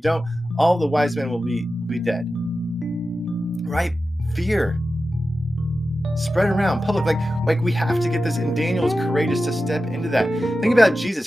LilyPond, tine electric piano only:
<<
  \new Staff \with { instrumentName = "Tine electric piano" } { \time 4/4 \key bes \major \tempo 4 = 65 r1 | r2 r8 d''16 ees''16 g''8 bes''8 | r1 | }
  \new Staff \with { instrumentName = "Tine electric piano" } { \clef bass \time 4/4 \key bes \major bes,8 f8 bes8 f8 bes8 f8 d'8 f8 | ees,8 bes,8 ees8 bes,8 ees8 bes,8 g8 bes,8 | bes,4 <bes c' d'>4 r4 <bes c' d'>4 | }
>>